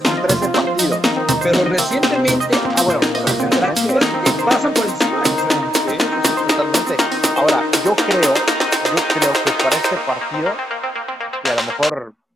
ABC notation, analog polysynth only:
X:1
M:4/4
L:1/8
Q:1/4=121
K:Cm
V:1 name="Analog polysynth" clef=bass
[F,F]4 [E,E]3 [C,C]- | [C,C]2 [B,,B,]6 | [E,E]4 [E,E]4 | [E,E]4 [E,E]4 |
[E,E]2 [E,E]2 [E,E]2 [E,E]2 | z8 |]